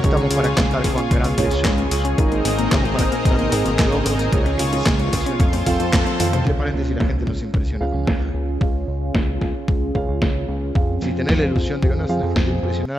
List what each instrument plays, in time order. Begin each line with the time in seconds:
Already playing: analog synth pad C#5
0.04 analog synth bass C#2, grand piano C#3 G#3 C#4 F4 C#5, synth arpeggio sound G#3, analog synth pad F4 G#4, kick, closed hi-hat
0.17 synth arpeggio sound C#4, closed hi-hat
0.31 analog synth bass C#2, synth arpeggio sound F4, open hi-hat
0.44 synth arpeggio sound C#4, closed hi-hat
0.57 analog synth bass C#2, synth arpeggio sound G#3, kick, snare, clap, closed hi-hat
0.71 synth arpeggio sound C#4, closed hi-hat
0.84 analog synth bass C#2, synth arpeggio sound F4, kick, snare, open hi-hat
0.98 synth arpeggio sound C#4, closed hi-hat
1.11 analog synth bass C#2, synth arpeggio sound G#3, kick, closed hi-hat
1.24 synth arpeggio sound C#4, open hi-hat
1.38 analog synth bass C#2, grand piano C#3 G#3 C#4 F4 C#5, synth arpeggio sound F4, kick, open hi-hat
1.51 analog synth bass C#2, synth arpeggio sound C#4, closed hi-hat
1.64 analog synth bass C#2, synth arpeggio sound G#3, kick, snare, clap, closed hi-hat
1.78 synth arpeggio sound C#4, closed hi-hat
1.91 analog synth bass C#2, synth arpeggio sound F4, open hi-hat
2.05 synth arpeggio sound C#4, closed hi-hat
2.18 analog synth bass G#1, grand piano G#2 G#3 C4 D#4 A#4, synth arpeggio sound G#3, analog synth pad C4 D#4 A#4 D#5, kick, closed hi-hat
2.31 synth arpeggio sound A#3, closed hi-hat
2.45 analog synth bass G#1, synth arpeggio sound C4, snare, open hi-hat
2.58 synth arpeggio sound A#3, closed hi-hat
2.72 analog synth bass G#1, synth arpeggio sound G#3, kick, snare, clap, closed hi-hat
2.85 synth arpeggio sound A#3, closed hi-hat
2.98 analog synth bass G#1, synth arpeggio sound C4, kick, open hi-hat
3.12 synth arpeggio sound A#3, closed hi-hat
3.25 analog synth bass G#1, synth arpeggio sound G#3, kick, closed hi-hat
3.39 synth arpeggio sound A#3, closed hi-hat
3.52 analog synth bass G#1, grand piano G#2 G#3 C4 D#4 A#4, synth arpeggio sound C4, open hi-hat
3.65 analog synth bass G#1, synth arpeggio sound A#3, closed hi-hat
3.79 analog synth bass G#1, synth arpeggio sound G#3, kick, snare, clap, closed hi-hat
3.92 synth arpeggio sound A#3, closed hi-hat
4.06 analog synth bass G#1, synth arpeggio sound C4, open hi-hat
4.19 synth arpeggio sound A#3, closed hi-hat
4.32 analog synth bass C#2, grand piano C#3 G#3 C#4 F4 C#5, synth arpeggio sound G#3, analog synth pad F4 C#5, kick, closed hi-hat
4.46 synth arpeggio sound C#4, closed hi-hat
4.59 analog synth bass C#2, synth arpeggio sound F4, open hi-hat
4.73 synth arpeggio sound C#4, closed hi-hat
4.86 analog synth bass C#2, synth arpeggio sound G#3, kick, snare, clap, closed hi-hat
4.99 synth arpeggio sound C#4, closed hi-hat
5.13 analog synth bass C#2, synth arpeggio sound F4, kick, snare, open hi-hat
5.26 synth arpeggio sound C#4, closed hi-hat
5.40 analog synth bass F2, synth arpeggio sound A3, analog synth pad A4 C5, kick, closed hi-hat
5.53 synth arpeggio sound C4, open hi-hat
5.66 analog synth bass F1, grand piano F3 C4 F4 A4 F5, synth arpeggio sound F4, kick, open hi-hat
5.80 analog synth bass F2, synth arpeggio sound C4, closed hi-hat
5.93 analog synth bass F2, synth arpeggio sound A3, kick, snare, clap, closed hi-hat
6.07 synth arpeggio sound C4, closed hi-hat
6.20 analog synth bass F2, grand piano C4 F4 A4 F5, synth arpeggio sound F4, open hi-hat, high tom
6.33 synth arpeggio sound C4, closed hi-hat, mid tom
6.47 analog synth bass C#2, grand piano C#3 C#4 F4 G#4 F5, analog synth pad C#4 F4 G#4, kick, crash
6.73 analog synth bass C#2, snare
7.00 analog synth bass C#2, kick, snare
7.27 analog synth bass C#2, kick
7.54 analog synth bass C#2, kick
7.81 analog synth bass C#2, grand piano C#3 C#4 F4 G#4 F5
7.94 analog synth bass C#2
8.07 analog synth bass C#2, kick, snare
8.34 analog synth bass C#2
8.61 analog synth bass C#2, grand piano C#3 C#4 F4 G#4 F5, kick
8.88 analog synth bass C#2
9.15 analog synth bass C#2, kick, snare
9.41 analog synth bass C#2, kick, snare
9.68 analog synth bass C#2, kick
9.95 analog synth bass C#2, grand piano C#3 C#4 F4 G#4 F5, kick
10.08 analog synth bass C#2
10.22 analog synth bass C#2, kick, snare
10.48 analog synth bass C#2
10.75 analog synth bass F2, grand piano F3 C4 F4 G#4 F5, analog synth pad C4 F4, kick
11.02 analog synth bass F2, snare
11.29 analog synth bass F2, kick, snare
11.56 analog synth bass F2, kick
11.82 analog synth bass F2, kick
12.09 analog synth bass F2, grand piano F3 C4 F4 G#4 F5
12.23 analog synth bass F2
12.36 analog synth bass F2, kick, snare
12.63 analog synth bass F2